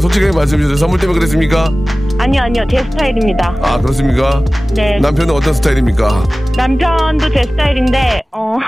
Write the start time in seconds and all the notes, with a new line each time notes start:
Already playing: A1 E3 C4 G4 A4
0.10 clap
0.22 D3, kick
0.27 G3
0.32 closed hi-hat
0.54 G1 G3 D4 F4, kick
0.77 closed hi-hat, claves
0.91 kick, closed hi-hat
0.99 clap
1.14 A3, closed hi-hat
1.21 closed hi-hat
1.66 closed hi-hat, claves
1.88 clap
2.10 closed hi-hat
2.26 G3
2.31 D1 C5 E5 F5, kick
2.55 closed hi-hat, claves
2.69 kick, closed hi-hat
2.77 clap
2.92 closed hi-hat
2.99 closed hi-hat, claves
3.20 A3, closed hi-hat
3.25 C4
3.29 D4
3.43 kick, closed hi-hat
3.65 clap
3.80 kick
3.87 closed hi-hat
4.09 A1 C4 G4 C5, kick
4.32 closed hi-hat, claves
4.46 kick, closed hi-hat
4.53 clap
4.69 G4, closed hi-hat
4.76 closed hi-hat
5.20 closed hi-hat, claves
5.42 clap
5.65 closed hi-hat
5.87 kick
6.10 closed hi-hat, claves
6.24 kick, closed hi-hat
6.32 clap
6.47 closed hi-hat
6.54 closed hi-hat, claves
6.91 A4
6.99 closed hi-hat
7.21 clap
7.35 kick
7.43 closed hi-hat
7.64 G1 F3 G3 D4 A4 A#4, kick
7.87 closed hi-hat, claves
8.02 kick, closed hi-hat
8.09 clap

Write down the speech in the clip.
솔직하게 말씀해 주세요. 선물 때문에 그랬습니까? 아니요, 아니요, 제 스타일입니다. 아, 그렇습니까? 네. 남편은 어떤 스타일입니까? 남편도 제 스타일인데, 어.